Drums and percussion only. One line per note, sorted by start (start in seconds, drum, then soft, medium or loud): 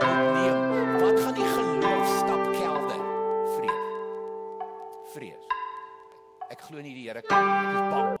0.04 high woodblock medium
0.95 low woodblock soft
1.85 high woodblock medium
2.75 high woodblock soft
2.75 low woodblock soft
3.68 high woodblock medium
4.60 low woodblock soft
5.50 high woodblock medium
6.41 low woodblock soft
7.33 high woodblock medium